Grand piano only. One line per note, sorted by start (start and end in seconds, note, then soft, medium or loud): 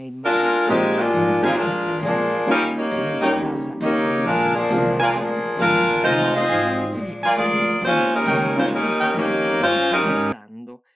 0.69 0.95 G#3 medium
0.69 0.95 A#3 soft
0.69 0.96 C4 soft
0.69 0.96 D4 soft
0.69 0.96 F4 medium
1.41 1.55 G#3 medium
1.41 1.55 A#3 soft
1.41 1.56 C4 medium
1.41 1.56 D4 medium
1.41 1.56 F4 medium
2.46 2.73 G3 medium
2.46 2.74 A#3 soft
2.46 2.73 C#4 soft
2.46 2.74 D#4 soft
2.46 2.74 F4 medium
3.21 3.78 G3 medium
3.21 3.78 A#3 soft
3.21 3.78 C#4 medium
3.21 3.78 D#4 medium
3.21 3.79 G4 medium
4.70 5.38 G#3 medium
4.70 5.39 A#3 soft
4.70 5.39 C4 soft
4.70 5.39 D4 medium
4.70 5.39 F4 medium
8.56 8.69 G3 medium
8.56 8.70 A#3 medium
8.56 8.70 C#4 medium
8.56 8.70 D#4 medium
8.56 8.70 F4 medium